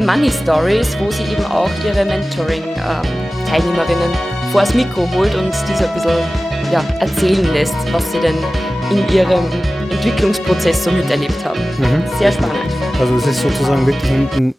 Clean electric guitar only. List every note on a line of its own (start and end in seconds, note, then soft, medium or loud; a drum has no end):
0.01 muted clean electric guitar stroke soft
0.16 0.26 C#4 soft
0.16 0.27 F#4 medium
0.16 0.27 A#4 medium
0.16 0.28 D#5 medium
0.27 0.46 C#4 medium
0.27 0.44 F#4 medium
0.27 0.43 A#4 medium
0.27 0.42 D#5 medium
0.43 muted clean electric guitar stroke medium
0.55 muted clean electric guitar stroke soft
0.71 0.83 C#4 medium
0.71 0.83 F#4 medium
0.71 0.83 A#4 medium
0.71 0.83 D#5 medium
0.83 1.04 E4 medium
0.83 1.04 F#4 medium
0.83 1.05 B4 medium
0.83 1.05 D#5 medium
1.11 1.26 E4 medium
1.11 1.26 F#4 medium
1.11 1.26 B4 medium
1.11 1.26 D#5 medium
1.27 1.38 E4 medium
1.27 1.39 F#4 soft
1.27 1.39 B4 medium
1.27 1.38 D#5 medium
1.40 muted clean electric guitar stroke soft
1.54 muted clean electric guitar stroke soft
1.66 1.82 E4 medium
1.66 1.81 F#4 medium
1.66 1.80 B4 medium
1.66 1.80 D#5 medium
1.81 1.92 E4 medium
1.81 1.93 F#4 medium
1.81 1.93 B4 medium
1.81 1.93 D#5 medium
1.94 muted clean electric guitar stroke soft
2.09 2.19 E4 medium
2.09 2.20 F#4 medium
2.09 2.21 B4 medium
2.09 2.21 D#5 medium
2.21 muted clean electric guitar stroke soft
2.37 muted clean electric guitar stroke soft
2.49 muted clean electric guitar stroke soft
2.63 muted clean electric guitar stroke medium
2.91 muted clean electric guitar stroke soft
3.04 3.30 C#4 medium
3.04 3.30 F#4 medium
3.04 3.30 A#4 medium
3.04 3.31 D#5 medium
3.31 muted clean electric guitar stroke soft
3.47 3.58 C#4 soft
3.47 3.59 F#4 medium
3.47 3.59 A#4 medium
3.47 3.59 D#5 medium
3.59 muted clean electric guitar stroke soft
3.74 3.85 C#4 medium
3.74 3.86 F#4 medium
3.74 3.86 A#4 medium
3.74 3.87 D#5 medium
3.86 muted clean electric guitar stroke soft
4.02 muted clean electric guitar stroke soft
4.13 4.32 C#4 medium
4.13 4.30 F#4 medium
4.13 4.29 A#4 medium
4.13 4.28 D#5 medium
4.30 muted clean electric guitar stroke soft
4.42 muted clean electric guitar stroke soft
4.57 4.69 C#4 soft
4.57 4.69 F#4 soft
4.57 4.69 A#4 medium
4.57 4.69 D#5 medium
4.70 4.88 C#4 medium
4.70 4.85 F#4 medium
4.70 4.85 A#4 medium
4.70 4.84 D#5 medium
4.85 muted clean electric guitar stroke medium
4.98 muted clean electric guitar stroke soft
5.12 5.24 C#4 medium
5.12 5.24 F#4 medium
5.12 5.24 A#4 medium
5.12 5.24 D#5 medium
5.25 5.46 E4 medium
5.25 5.46 F#4 medium
5.25 5.46 B4 medium
5.25 5.46 D#5 medium
5.52 5.67 E4 medium
5.52 5.67 F#4 medium
5.52 5.67 B4 medium
5.52 5.66 D#5 medium
5.67 5.79 E4 medium
5.67 5.79 F#4 medium
5.67 5.79 B4 medium
5.67 5.79 D#5 medium
5.81 muted clean electric guitar stroke soft
5.96 muted clean electric guitar stroke soft
6.08 6.25 E4 loud
6.08 6.24 F#4 medium
6.08 6.23 B4 medium
6.08 6.22 D#5 loud
6.23 6.34 E4 soft
6.23 6.35 F#4 medium
6.23 6.35 B4 medium
6.23 6.35 D#5 medium
6.35 muted clean electric guitar stroke soft
6.51 6.62 E4 medium
6.51 6.62 F#4 medium
6.51 6.63 B4 medium
6.51 6.63 D#5 medium
6.78 muted clean electric guitar stroke soft
6.91 muted clean electric guitar stroke soft
7.05 muted clean electric guitar stroke soft
7.17 7.38 E4 medium
7.17 7.33 F#4 medium
7.17 7.32 B4 medium
7.17 7.32 D#5 medium
7.33 muted clean electric guitar stroke soft
7.45 7.70 C#4 loud
7.45 7.71 F#4 medium
7.45 7.71 A#4 medium
7.45 7.71 D#5 medium
7.72 muted clean electric guitar stroke soft
7.87 7.97 C#4 medium
7.87 7.98 F#4 medium
7.87 7.98 A#4 medium
7.87 7.99 D#5 medium
7.98 muted clean electric guitar stroke soft
8.13 8.25 C#4 medium
8.13 8.26 F#4 medium
8.13 8.26 A#4 medium
8.13 8.27 D#5 medium
8.26 muted clean electric guitar stroke soft
8.43 muted clean electric guitar stroke medium
8.54 8.72 C#4 medium
8.54 8.70 F#4 loud
8.54 8.69 A#4 loud
8.54 8.68 D#5 medium
8.70 muted clean electric guitar stroke medium
8.81 muted clean electric guitar stroke soft
8.97 9.07 C#4 soft
8.97 9.08 F#4 soft
8.97 9.08 A#4 medium
8.97 9.09 D#5 medium
9.08 9.27 C#4 medium
9.08 9.24 F#4 medium
9.08 9.24 A#4 medium
9.08 9.23 D#5 medium
9.24 muted clean electric guitar stroke medium
9.37 muted clean electric guitar stroke soft
9.52 9.63 C#4 medium
9.52 9.63 F#4 medium
9.52 9.64 A#4 medium
9.52 9.63 D#5 medium
9.64 9.82 E4 medium
9.64 9.82 F#4 medium
9.64 9.82 B4 medium
9.64 9.83 D#5 medium
9.91 10.06 E4 medium
9.91 10.06 F#4 medium
9.91 10.07 B4 medium
9.91 10.05 D#5 medium
10.07 10.18 E4 medium
10.07 10.18 F#4 medium
10.07 10.19 B4 medium
10.07 10.18 D#5 medium
10.19 muted clean electric guitar stroke soft
10.35 muted clean electric guitar stroke medium
10.46 10.63 E4 medium
10.46 10.62 F#4 medium
10.46 10.62 B4 loud
10.46 10.61 D#5 loud
10.62 10.73 E4 medium
10.62 10.73 F#4 medium
10.62 10.74 B4 medium
10.62 10.74 D#5 medium
10.74 muted clean electric guitar stroke soft
10.88 11.00 E4 medium
10.88 11.00 F#4 medium
10.88 11.01 B4 medium
10.88 11.01 D#5 medium
11.17 muted clean electric guitar stroke soft
11.29 muted clean electric guitar stroke soft
11.44 muted clean electric guitar stroke medium
11.54 11.73 E4 medium
11.54 11.71 F#4 medium
11.54 11.71 B4 loud
11.54 11.70 D#5 medium
11.71 muted clean electric guitar stroke soft
11.82 12.08 C#4 medium
11.82 12.09 F#4 medium
11.82 12.09 A#4 medium
11.82 12.09 D#5 loud
12.10 muted clean electric guitar stroke medium
12.26 12.38 C#4 soft
12.26 12.38 F#4 medium
12.26 12.38 A#4 medium
12.26 12.38 D#5 medium
12.39 muted clean electric guitar stroke soft
12.54 12.65 C#4 medium
12.54 12.66 F#4 medium
12.54 12.66 A#4 medium
12.54 12.67 D#5 medium
12.66 muted clean electric guitar stroke soft
12.82 muted clean electric guitar stroke medium
12.94 13.14 C#4 medium
12.94 13.09 F#4 medium
12.94 13.09 A#4 medium
12.94 13.08 D#5 medium
13.09 muted clean electric guitar stroke medium
13.22 muted clean electric guitar stroke soft
13.37 13.48 C#4 medium
13.37 13.49 F#4 soft
13.37 13.49 A#4 medium
13.37 13.48 D#5 medium
13.49 13.67 C#4 medium
13.49 13.66 F#4 medium
13.49 13.65 A#4 medium
13.49 13.64 D#5 medium
13.65 muted clean electric guitar stroke soft
13.77 muted clean electric guitar stroke soft
13.92 14.03 C#4 medium
13.92 14.03 F#4 medium
13.92 14.03 A#4 medium
13.92 14.03 D#5 medium
14.03 14.21 E4 medium
14.03 14.22 F#4 medium
14.03 14.22 B4 medium
14.03 14.22 D#5 loud
14.32 14.39 E4 medium
14.32 14.39 F#4 medium
14.32 14.39 B4 medium
14.32 14.39 D#5 medium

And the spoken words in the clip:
Money Stories, wo sie eben auch ihre Mentoring ähm, vors Mikro holt und diese ein bisschen ja, erzählen lässt, was sie denn in ihrem Entwicklungsprozess so miterlebt haben. Mhm, sehr definitiv. spannend. Also es ist sozusagen wirklich ein,